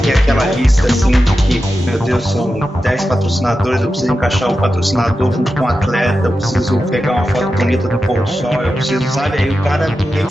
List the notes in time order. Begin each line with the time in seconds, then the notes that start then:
Already playing: D3 G3 F4 A#4
0.04 A#2, snare, closed hi-hat
0.15 G2, kick, clap, closed hi-hat
0.28 G2, closed hi-hat, high conga
0.40 G3, open hi-hat, ride
0.53 G2, closed hi-hat
0.64 D3, kick, closed hi-hat
0.77 F2, snare, closed hi-hat
0.89 C3, snare, mid tom, open hi-hat, ride, high conga
1.02 G3, kick, closed hi-hat
1.14 G3, kick, clap, closed hi-hat
1.27 G2, snare, closed hi-hat
1.38 G2, kick, snare, open hi-hat, ride
1.51 C3, snare, closed hi-hat
1.63 G2 D3 G3 G4 D5, crash
1.76 F2
1.87 G2
2.00 A#2
2.12 G2
2.25 G2
2.37 G3
2.50 G2
2.61 D3
2.74 F2
2.86 G2
2.99 G3
3.10 G2
3.23 F2
3.35 G2
3.48 A#2
3.59 G2
3.72 G2
3.84 G3
3.97 G2
4.09 D3
4.21 F2
4.33 G2
4.46 G3
4.58 G2
4.71 F2
4.83 G2
4.95 A#2
5.07 G2
5.20 G2
5.32 G3
5.44 G2
5.56 D3 C5
5.69 F2
5.81 G2
5.94 G3
6.06 G2
6.18 F2
6.30 G2
6.43 A#2
6.54 G2
6.67 G2
6.79 G3
6.92 G2
7.04 D3
7.17 F2
7.28 G2
7.41 G3
7.53 G2
7.66 F2
7.78 G2
7.90 A#2
8.02 G2
8.15 G2
8.27 G3
8.40 G2
8.51 D3
8.64 F2
8.76 C3
8.89 G3
9.01 C3
9.13 D3
9.25 G2
9.38 G2
9.50 G2 F4 D5
9.62 F2
9.74 G2
9.87 A#2
9.99 G2
10.12 G2
10.23 G3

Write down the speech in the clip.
ter aquela lista assim de que, meu Deus, são 10 patrocinadores, eu preciso encaixar o patrocinador junto com o atleta, eu preciso pegar uma foto bonita do pôr do sol, eu preciso, sabe? Aí o cara meio